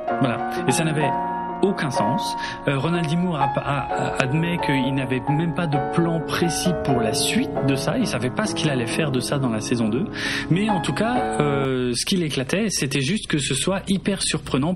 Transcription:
Already playing: A#3 F4 C5 C#5 D#5 F5 F#5
0.08 A#2 A#4 C#5 F5
0.39 F#5
0.56 F3
0.68 G#5
1.00 C#4 C#5 F5 A#5
1.49 F4
1.94 C#4 C#5 F5 A#5
2.94 F4
3.41 G#5
3.89 F#2 A4 C#5 F#5
4.37 C#3
4.59 C#5 A5
4.84 C#4
5.27 C#3 G#5
5.73 A3 A4 C#5 F#5
6.21 C#3
6.42 F#5
6.65 A3 D#5
6.88 G#4 A4 F5
7.11 C#3
7.55 C#2 G#4 C#5 E5
8.00 G#2
8.45 E3
8.89 G#2
9.35 C#3
9.81 G#2
10.25 C#3
10.69 G#2 G#5
11.15 A2 A4 C#5 F#5
11.61 E3

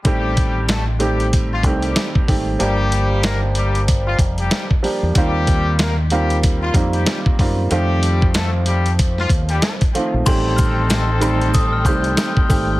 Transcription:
0.05 A1 D#3 G3 A3 C4 G4, kick, closed hi-hat
0.37 kick, closed hi-hat
0.69 A3 A4, snare, closed hi-hat
0.99 D#3 G3 A3 C4 G4, closed hi-hat
1.20 closed hi-hat
1.33 kick, closed hi-hat
1.52 F4
1.63 C2 D#3 G3 A3 C4 G4, kick, closed hi-hat
1.82 G3 G4, closed hi-hat
1.96 snare, closed hi-hat
2.15 kick
2.27 G#1 D#3 G3 A3 C4 G4, kick, open hi-hat
2.59 G1 F3 G3 A#3 D4 G4, closed hi-hat
2.92 closed hi-hat
3.23 A#3 A#4, snare, closed hi-hat
3.55 G3 G4, closed hi-hat
3.75 closed hi-hat
3.88 kick, closed hi-hat
4.07 F4
4.19 F1, kick, closed hi-hat
4.38 G3 G4, closed hi-hat
4.51 snare, closed hi-hat
4.71 kick
4.82 F3 G3 A#3 D4 G4, open hi-hat
5.03 E2
5.15 D#2 D#3 G3 A#3 C4 F4 G4, kick, closed hi-hat
5.47 kick, closed hi-hat
5.79 A#3 A#4, snare, closed hi-hat
6.10 D#3 G3 A#3 C4 F4 G4, closed hi-hat
6.30 closed hi-hat
6.43 kick, closed hi-hat
6.62 F4
6.74 F2 D#3 G3 A#3 C4 F4, kick, closed hi-hat
6.93 G3 G4, closed hi-hat
7.06 snare, closed hi-hat
7.26 kick
7.39 F#2 D#3 G3 A#3 C4 F4, kick, open hi-hat
7.70 F2 D#3 F3 G3 A3 C4 F4 G4, closed hi-hat
8.03 closed hi-hat
8.22 kick
8.34 A3 A4, snare, closed hi-hat
8.65 G3 G4, closed hi-hat
8.86 closed hi-hat
8.99 kick, closed hi-hat
9.18 F4, snare
9.29 D#2, kick, closed hi-hat
9.49 G3 G4, closed hi-hat
9.62 snare, closed hi-hat
9.81 kick, closed hi-hat
9.94 D#3 F3 A3 C4 F4, closed hi-hat
10.14 A#1
10.26 A1 D#3 G3 A3 C4 D#4 G4 A4 C5 G5 C6, kick, closed hi-hat, crash, maracas
10.56 F6, kick, closed hi-hat, maracas
10.90 snare, closed hi-hat, maracas
11.20 D#3 G3 A3 C4 G4, closed hi-hat, high woodblock, maracas
11.41 closed hi-hat
11.54 D#6, kick, closed hi-hat, maracas
11.73 F6
11.85 C2 D#3 G3 A3 C4 G4 G6, kick, closed hi-hat, maracas
12.04 closed hi-hat
12.17 snare, closed hi-hat, maracas
12.37 kick
12.49 G#1 D#3 G3 A3 C4 G4, kick, open hi-hat, maracas

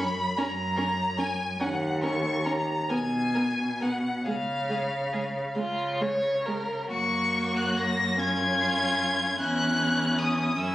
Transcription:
Already playing: F#2
0.00 B5
0.37 F#2 C#4 A#4 A#5
0.76 C#4 A#4
1.17 C#4 A#4 G#5
1.60 D#2 C#4 A#4 F#5
2.02 C#4 A#4 C#6
2.45 C#4 A#4 A#5
2.89 B2 B3 A#4 G#5
3.34 B3 A#4
3.80 B3 A#4 F#5
4.25 C#3 G#3 G#4 F5
4.69 G#3 G#4
5.13 G#3 G#4
5.55 C#3 G#3 F4
6.01 G#3 C#5
6.46 G#3 A#4
6.91 F#2 A#3 F#4 C#6
7.56 F#6
7.77 A#6
8.18 C#4 F4 G#6
9.39 E2 C#4 E4 F#6
10.19 D#6
10.57 F#2 C#4 E4 E6

